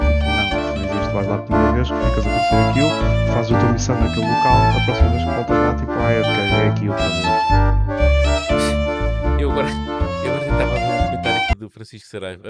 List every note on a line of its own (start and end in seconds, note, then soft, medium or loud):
0.01 0.31 D2 medium
0.01 0.22 D5 medium
0.22 0.38 A#3 medium
0.22 0.39 D4 soft
0.22 0.52 G5 loud
0.26 0.39 G4 medium
0.50 0.81 D2 medium
0.50 0.70 A3 medium
0.50 0.70 D4 medium
0.50 0.71 F4 medium
0.50 0.60 D5 medium
0.58 0.69 E5 medium
0.67 0.78 D5 medium
0.76 0.85 E5 medium
0.83 0.94 D5 medium
0.88 1.07 A3 medium
0.88 1.07 D4 medium
0.88 1.08 G4 medium
0.92 0.99 E5 medium
0.98 1.31 A1 medium
0.98 1.25 D5 medium
1.25 1.38 A3 medium
1.25 1.39 D4 soft
1.25 1.39 F4 medium
1.50 1.81 D2 medium
1.50 1.70 A3 medium
1.50 1.70 D4 medium
1.50 1.70 F4 loud
1.88 2.07 A3 medium
1.88 2.08 D4 medium
1.88 2.08 F4 medium
2.00 2.32 A#1 medium
2.00 2.24 C#5 medium
2.25 2.38 A3 medium
2.25 2.38 D4 soft
2.25 2.39 F4 medium
2.25 2.72 F5 loud
2.50 2.81 A1 medium
2.50 2.69 A3 medium
2.50 2.70 C#4 medium
2.50 2.70 E4 medium
2.75 2.94 E5 loud
2.87 3.07 A3 medium
2.87 3.07 C#4 medium
2.87 3.07 E4 medium
2.94 3.02 E5 medium
3.00 3.31 A1 medium
3.00 3.38 D5 medium
3.26 3.38 A3 medium
3.26 3.39 C#4 medium
3.26 3.39 E4 medium
3.50 3.81 G1 loud
3.50 3.69 A#3 loud
3.50 3.70 D4 medium
3.50 3.70 G4 loud
3.87 4.06 A#3 medium
3.87 4.07 D4 soft
3.87 4.07 G4 medium
3.94 4.04 F5 soft
4.00 4.30 E2 medium
4.00 4.24 E5 medium
4.25 4.38 A#3 medium
4.25 4.39 D4 medium
4.25 4.39 G4 medium
4.25 4.73 A5 loud
4.50 4.80 A1 medium
4.50 4.69 C#4 medium
4.50 4.70 E4 medium
4.50 4.70 A4 medium
4.72 4.93 G5 medium
4.88 5.06 C#4 medium
4.88 5.07 E4 medium
4.88 5.08 A4 medium
4.93 4.99 G5 soft
4.98 5.30 E2 medium
4.98 5.36 F5 medium
5.26 5.38 C#4 medium
5.26 5.38 E4 soft
5.26 5.39 G4 medium
5.49 5.79 D2 medium
5.49 5.68 D4 loud
5.49 5.69 F4 medium
5.49 5.69 A4 loud
5.87 6.06 D4 medium
5.87 6.06 F4 medium
5.87 6.07 G4 medium
5.99 6.30 A1 medium
5.99 6.26 D5 medium
6.24 6.38 D4 medium
6.24 6.38 F4 medium
6.24 6.49 G5 loud
6.28 6.39 A4 medium
6.49 6.79 A1 medium
6.49 6.68 C#4 medium
6.49 6.69 E4 medium
6.49 6.69 A4 medium
6.88 7.06 C#4 medium
6.88 7.07 E4 medium
6.88 7.07 G4 medium
6.98 7.29 E2 medium
6.98 7.26 E5 medium
7.24 7.37 C#4 medium
7.24 7.38 E4 soft
7.24 7.38 A4 medium
7.24 7.49 A5 loud
7.50 7.80 G1 medium
7.50 7.69 D4 medium
7.50 7.69 G4 medium
7.50 7.70 A#4 medium
7.88 8.06 D4 medium
7.88 8.06 G4 medium
7.88 8.07 C#5 medium
7.98 8.30 C#2 medium
7.98 8.26 D5 loud
8.24 8.37 D4 medium
8.24 8.37 G4 medium
8.24 8.38 A#4 medium
8.24 8.51 E5 loud
8.49 8.80 D2 loud
8.49 8.68 D4 medium
8.49 8.68 F4 medium
8.49 8.69 A4 medium
8.49 9.24 D5 medium
8.86 9.05 D4 medium
8.86 9.05 F4 medium
8.86 9.06 A4 medium
9.00 9.22 A1 medium
9.22 9.47 C#2 medium
9.22 9.36 D4 medium
9.22 9.37 F4 medium
9.22 9.37 A4 medium
9.47 9.80 D2 medium
9.47 9.67 D4 medium
9.47 9.67 F4 medium
9.47 9.68 A4 medium
9.47 9.96 A4 medium
9.86 10.05 D4 medium
9.86 10.06 F4 medium
9.86 10.06 A4 medium
10.00 10.30 F2 medium
10.00 10.28 C#5 medium
10.24 10.37 D4 soft
10.24 10.37 F4 soft
10.24 10.38 A4 medium
10.24 10.50 D5 medium
10.47 10.79 A#1 medium
10.47 10.67 D4 medium
10.47 10.68 F4 medium
10.47 10.68 A#4 medium
10.47 10.77 D5 medium
10.76 11.00 F5 medium
10.86 11.06 D4 medium
10.86 11.06 F4 medium
10.86 11.07 C#5 medium
11.00 11.30 F2 medium
11.24 11.37 D4 medium
11.24 11.38 F4 medium
11.24 11.38 A#4 medium
11.24 11.50 G5 loud
11.48 11.53 E2 medium
11.48 11.53 B3 medium
11.48 11.53 F5 medium